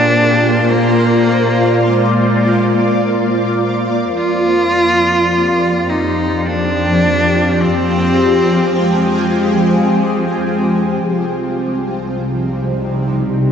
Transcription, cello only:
0.00 0.71 D4 loud
0.69 1.87 A#3 loud
1.85 3.58 G#3 medium
4.17 5.91 F4 loud
5.89 6.48 D#4 medium
6.46 7.63 D4 loud
7.62 8.79 C4 loud
8.77 10.50 G#3 medium
10.51 11.04 G#3 medium

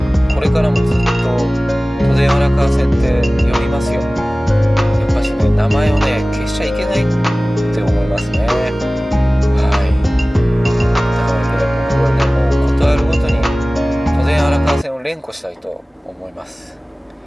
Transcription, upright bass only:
0.00 0.36 C2 medium
0.45 1.91 A#1 loud
2.00 4.08 C2 medium
4.16 4.46 D#2 medium
4.47 5.00 G#1 loud
5.40 6.86 G#1 medium
6.95 9.03 A#1 medium
9.12 10.26 C2 medium
10.35 11.81 A#1 loud
11.89 13.97 C2 medium
14.06 14.82 D#2 medium

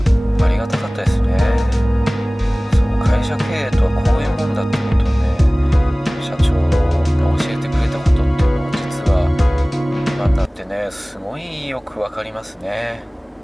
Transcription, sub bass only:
0.06 0.59 G#1 loud
1.07 2.02 B1 loud
2.39 2.54 F#1 medium
2.73 2.99 G#1 medium
3.73 3.99 A#1 medium
4.06 4.32 G#1 medium
5.06 5.32 C2 medium
5.39 5.92 C#2 loud
6.40 7.36 D#2 loud
7.73 7.87 B1 medium
8.06 8.33 C#2 loud
9.07 9.33 D#2 medium
9.39 9.66 C#2 loud
10.40 10.45 G1 loud

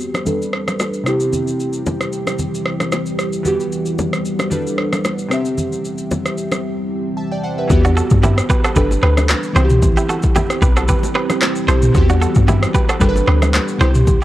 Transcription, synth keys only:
0.00 0.23 E3 medium
0.00 0.24 B3 medium
0.00 0.25 F#4 medium
0.00 0.26 G4 medium
0.25 1.06 G3 medium
0.25 1.06 D4 medium
0.25 1.06 A4 medium
0.25 1.07 B4 medium
1.04 3.13 C3 medium
1.04 3.14 C4 medium
1.04 3.15 E4 medium
1.09 3.16 G4 medium
3.43 4.48 E3 medium
3.43 4.49 B3 medium
3.43 4.50 F#4 medium
3.48 4.51 G4 medium
4.50 5.30 G3 medium
4.50 5.31 D4 medium
4.50 5.31 A4 medium
4.50 5.32 B4 medium
5.29 7.38 C3 medium
5.29 7.39 C4 medium
5.29 7.40 G4 medium
5.34 7.15 E5 medium
7.17 7.31 E5 medium
7.17 7.31 A5 medium
7.32 7.43 D5 medium
7.32 7.43 G5 medium
7.44 7.58 C5 medium
7.44 7.57 F#5 medium
7.58 7.84 B4 medium
7.58 7.83 E5 medium
7.68 8.73 E3 medium
7.68 8.74 B3 medium
7.68 8.75 F#4 medium
7.72 8.75 G4 medium
8.75 9.55 G3 medium
8.75 9.56 D4 medium
8.75 9.56 A4 medium
8.75 9.57 B4 medium
9.53 11.63 E3 medium
9.53 11.64 C4 medium
9.53 11.65 E4 medium
9.58 9.64 F#4 medium
9.65 11.68 G4 medium
11.67 11.94 C3 medium
11.67 11.95 C4 medium
11.67 11.95 E4 medium
11.67 11.95 G4 medium
11.92 12.98 E3 medium
11.92 12.98 B3 medium
11.92 12.99 F#4 medium
11.97 13.00 G4 medium
13.00 13.80 G3 medium
13.00 13.80 D4 medium
13.00 13.81 A4 medium
13.00 13.09 A#4 medium
13.09 13.84 B4 medium
13.78 14.24 C3 medium
13.78 14.24 C4 medium
13.78 14.24 E4 medium
13.83 14.24 G4 medium

